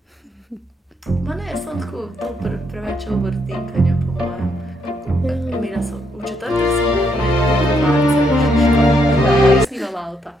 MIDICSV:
0, 0, Header, 1, 6, 480
1, 0, Start_track
1, 0, Key_signature, -2, "major"
1, 0, Tempo, 452148
1, 1150, Time_signature, 6, 3, 24, 8
1, 3065, Tempo, 440529
1, 5465, Tempo, 463320
1, 7385, Tempo, 445765
1, 10296, End_track
2, 0, Start_track
2, 0, Title_t, "Violin section"
2, 0, Program_c, 0, 48
2, 1635, Note_on_c, 0, 74, 27
2, 1813, Note_off_c, 0, 74, 0
2, 2334, Note_on_c, 0, 74, 34
2, 2519, Note_off_c, 0, 74, 0
2, 3058, Note_on_c, 0, 75, 39
2, 3243, Note_off_c, 0, 75, 0
2, 3774, Note_on_c, 0, 75, 40
2, 3957, Note_off_c, 0, 75, 0
2, 4485, Note_on_c, 0, 74, 41
2, 4669, Note_off_c, 0, 74, 0
2, 5199, Note_on_c, 0, 74, 40
2, 5391, Note_off_c, 0, 74, 0
2, 5924, Note_on_c, 0, 75, 35
2, 6104, Note_off_c, 0, 75, 0
2, 6658, Note_on_c, 0, 75, 30
2, 6841, Note_off_c, 0, 75, 0
2, 6899, Note_on_c, 0, 77, 32
2, 7583, Note_off_c, 0, 77, 0
2, 7631, Note_on_c, 0, 75, 36
2, 8344, Note_on_c, 0, 74, 35
2, 8349, Note_off_c, 0, 75, 0
2, 9055, Note_off_c, 0, 74, 0
2, 9072, Note_on_c, 0, 74, 36
2, 9771, Note_off_c, 0, 74, 0
2, 9789, Note_on_c, 0, 77, 42
2, 10296, Note_off_c, 0, 77, 0
2, 10296, End_track
3, 0, Start_track
3, 0, Title_t, "Violin section"
3, 0, Program_c, 1, 48
3, 1636, Note_on_c, 1, 65, 30
3, 1814, Note_off_c, 1, 65, 0
3, 2350, Note_on_c, 1, 65, 32
3, 2528, Note_off_c, 1, 65, 0
3, 3068, Note_on_c, 1, 65, 37
3, 3248, Note_off_c, 1, 65, 0
3, 3784, Note_on_c, 1, 65, 38
3, 3963, Note_off_c, 1, 65, 0
3, 4516, Note_on_c, 1, 65, 43
3, 4686, Note_off_c, 1, 65, 0
3, 5226, Note_on_c, 1, 65, 37
3, 5405, Note_off_c, 1, 65, 0
3, 5932, Note_on_c, 1, 65, 39
3, 6108, Note_off_c, 1, 65, 0
3, 6658, Note_on_c, 1, 65, 27
3, 6841, Note_off_c, 1, 65, 0
3, 6890, Note_on_c, 1, 70, 31
3, 6893, Note_on_c, 1, 74, 33
3, 7579, Note_off_c, 1, 70, 0
3, 7580, Note_off_c, 1, 74, 0
3, 7625, Note_on_c, 1, 72, 35
3, 7628, Note_on_c, 1, 69, 35
3, 8343, Note_on_c, 1, 70, 35
3, 8346, Note_off_c, 1, 72, 0
3, 8347, Note_off_c, 1, 69, 0
3, 9068, Note_on_c, 1, 77, 37
3, 9753, Note_off_c, 1, 70, 0
3, 9783, Note_off_c, 1, 77, 0
3, 9784, Note_on_c, 1, 75, 37
3, 9785, Note_on_c, 1, 72, 37
3, 10296, Note_off_c, 1, 72, 0
3, 10296, Note_off_c, 1, 75, 0
3, 10296, End_track
4, 0, Start_track
4, 0, Title_t, "Viola section"
4, 0, Program_c, 2, 48
4, 1630, Note_on_c, 2, 58, 28
4, 1811, Note_off_c, 2, 58, 0
4, 2345, Note_on_c, 2, 58, 33
4, 2525, Note_off_c, 2, 58, 0
4, 3063, Note_on_c, 2, 57, 35
4, 3246, Note_off_c, 2, 57, 0
4, 3781, Note_on_c, 2, 57, 38
4, 3961, Note_off_c, 2, 57, 0
4, 4504, Note_on_c, 2, 58, 40
4, 4680, Note_off_c, 2, 58, 0
4, 5219, Note_on_c, 2, 58, 38
4, 5401, Note_off_c, 2, 58, 0
4, 5932, Note_on_c, 2, 57, 34
4, 6108, Note_off_c, 2, 57, 0
4, 6657, Note_on_c, 2, 57, 29
4, 6840, Note_off_c, 2, 57, 0
4, 6902, Note_on_c, 2, 65, 47
4, 7350, Note_off_c, 2, 65, 0
4, 7378, Note_on_c, 2, 67, 48
4, 7464, Note_off_c, 2, 67, 0
4, 7623, Note_on_c, 2, 65, 44
4, 8094, Note_off_c, 2, 65, 0
4, 8113, Note_on_c, 2, 63, 47
4, 8351, Note_off_c, 2, 63, 0
4, 8363, Note_on_c, 2, 62, 52
4, 8839, Note_off_c, 2, 62, 0
4, 8855, Note_on_c, 2, 60, 48
4, 9079, Note_off_c, 2, 60, 0
4, 9084, Note_on_c, 2, 58, 49
4, 9776, Note_off_c, 2, 58, 0
4, 9790, Note_on_c, 2, 67, 63
4, 10256, Note_off_c, 2, 67, 0
4, 10296, End_track
5, 0, Start_track
5, 0, Title_t, "Cello section"
5, 0, Program_c, 3, 48
5, 1145, Note_on_c, 3, 41, 36
5, 1721, Note_off_c, 3, 41, 0
5, 1863, Note_on_c, 3, 41, 32
5, 2434, Note_off_c, 3, 41, 0
5, 2581, Note_on_c, 3, 41, 42
5, 3152, Note_off_c, 3, 41, 0
5, 3304, Note_on_c, 3, 36, 43
5, 3872, Note_off_c, 3, 36, 0
5, 4012, Note_on_c, 3, 41, 49
5, 4584, Note_off_c, 3, 41, 0
5, 4731, Note_on_c, 3, 41, 46
5, 5306, Note_off_c, 3, 41, 0
5, 5456, Note_on_c, 3, 41, 51
5, 6016, Note_off_c, 3, 41, 0
5, 6162, Note_on_c, 3, 36, 41
5, 6748, Note_off_c, 3, 36, 0
5, 6897, Note_on_c, 3, 46, 36
5, 7582, Note_off_c, 3, 46, 0
5, 7623, Note_on_c, 3, 48, 33
5, 8343, Note_on_c, 3, 50, 40
5, 8345, Note_off_c, 3, 48, 0
5, 9782, Note_off_c, 3, 50, 0
5, 9785, Note_on_c, 3, 48, 44
5, 10296, Note_off_c, 3, 48, 0
5, 10296, End_track
6, 0, Start_track
6, 0, Title_t, "Double bass section"
6, 0, Program_c, 4, 48
6, 1149, Note_on_c, 4, 29, 34
6, 1598, Note_off_c, 4, 29, 0
6, 2576, Note_on_c, 4, 29, 39
6, 3025, Note_off_c, 4, 29, 0
6, 4022, Note_on_c, 4, 29, 52
6, 4469, Note_off_c, 4, 29, 0
6, 5462, Note_on_c, 4, 29, 49
6, 5897, Note_off_c, 4, 29, 0
6, 6899, Note_on_c, 4, 34, 35
6, 7583, Note_off_c, 4, 34, 0
6, 7631, Note_on_c, 4, 36, 35
6, 8345, Note_on_c, 4, 38, 39
6, 8349, Note_off_c, 4, 36, 0
6, 9783, Note_off_c, 4, 38, 0
6, 9784, Note_on_c, 4, 36, 43
6, 10296, Note_off_c, 4, 36, 0
6, 10296, End_track
0, 0, End_of_file